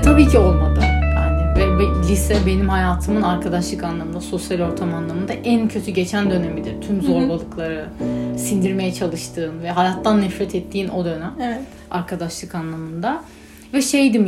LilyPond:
<<
  \new Staff \with { instrumentName = "Pedal steel guitar" } { \time 4/4 \key d \major \tempo 4 = 72 e''16 d''8. fis''16 e''8. d''4. r8 | r1 | r1 | r1 | }
  \new Staff \with { instrumentName = "Grand piano" } { \time 4/4 \key d \major <fis d' a' b'>4. r8 <fis d' a' b'>4. r8 | <fis e' a' d''>4. r8 <g e' b' d''>4. r8 | <fis e' a' d''>4. r8 <fis b a' d''>4. r8 | <fis e' a' d''>1 | }
  \new Staff \with { instrumentName = "Grand piano" } { \clef bass \time 4/4 \key d \major <d, d>1 | <d, d>2 <g,, g,>2 | <d, d>2 <b,, b,>2 | d,1 | }
  \new Staff \with { instrumentName = "Fingered electric bass" } { \clef bass \time 4/4 \key d \major d,1 | r1 | r1 | r1 | }
  \new DrumStaff \with { instrumentName = "Drums" } \drummode { \time 4/4 <hh bd>8 hh8 <hh sn>8 hh8 <hh bd>8 hh8 <hh sn>8 hh8 | r4 r4 r4 r4 | r4 r4 r4 r4 | r4 r4 r4 r4 | }
>>